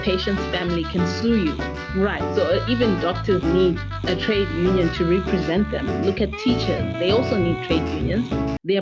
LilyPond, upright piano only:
\new Staff \with { instrumentName = "Upright piano" } { \time 4/4 \key d \major \tempo 4 = 196 r4 <d' fis' a'>8 r4. <d' fis' a'>8 r8 | r4 <d' fis' b'>8 r4. <d' fis' a'>8 r8 | r4 <cis' e' a'>8 r4. <cis' e' g'>8 r8 | r4 <b d' g'>8 r4. <b d' g'>8 r8 |
r4 <a d' fis'>8 r4. <a d' fis'>8 r8 | r4 <a d' fis'>8 r4. <a d' e'>8 r8 | r4 <a cis' e'>8 r4. <a cis' e'>8 r8 | }